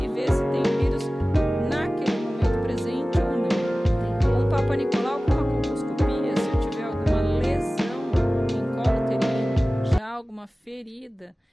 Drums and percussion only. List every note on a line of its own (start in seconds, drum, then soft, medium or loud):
0.27 kick medium
0.27 closed hi-hat medium
0.64 snare loud
0.64 closed hi-hat medium
0.82 kick medium
1.00 closed hi-hat medium
1.35 kick loud
1.35 closed hi-hat medium
1.72 closed hi-hat medium
2.06 snare loud
2.06 closed hi-hat medium
2.42 kick loud
2.42 closed hi-hat medium
2.78 closed hi-hat medium
3.13 kick medium
3.13 closed hi-hat medium
3.50 snare loud
3.50 closed hi-hat medium
3.85 kick loud
3.85 closed hi-hat medium
4.20 kick loud
4.20 closed hi-hat medium
4.58 closed hi-hat medium
4.92 snare loud
4.92 closed hi-hat medium
5.28 kick loud
5.28 closed hi-hat medium
5.64 closed hi-hat medium
5.99 kick medium
5.99 closed hi-hat medium
6.36 snare loud
6.36 closed hi-hat medium
6.54 kick medium
6.72 closed hi-hat medium
7.06 kick loud
7.06 closed hi-hat medium
7.44 closed hi-hat medium
7.78 snare loud
7.78 closed hi-hat medium
8.13 kick loud
8.13 closed hi-hat medium
8.49 closed hi-hat medium
8.84 kick medium
8.84 closed hi-hat medium
9.22 snare loud
9.22 closed hi-hat loud
9.56 kick medium
9.56 closed hi-hat medium
9.92 kick loud
9.92 closed hi-hat medium